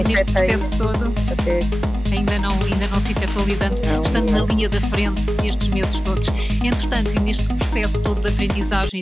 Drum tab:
RD |x---x---x---x---|x---x---x---x---|x---x---x---x---|x---x---x---x---|
HH |xxoxxxoxxxooxxox|xxoxxxoxxooxxxox|xxoxxxoxxxooxxox|xxoxxxoxxooxxxox|
TB |x-x-x-x-x---x-x-|x-x-x-xxxxxxxxxx|x-x-x-x-x---x-x-|x-x-x-x-x-x-x-x-|
SD |----o-----o-o--o|----oooooooooooo|----o-----o-o--o|----oo------o--o|
T2 |--o----o--o-----|--o----o--o-----|--o----o--o-----|--o----o--o-----|
BD |o---o---o---o---|o---o---o---o---|o---o---o---o---|o---o---o---o---|

RD |x---x---x---x---|
HH |xxoxxxoxxxooxxox|
TB |x-x-x-x-x---x-x-|
SD |----o-----o-o--o|
T2 |--o----o--o-----|
BD |o---o---o---o---|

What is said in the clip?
neste processo todo. Ainda não, ainda não se efetuou lidando, não, estando não. na linha da frente estes meses todos. Entretanto, e neste processo todo de aprendizagem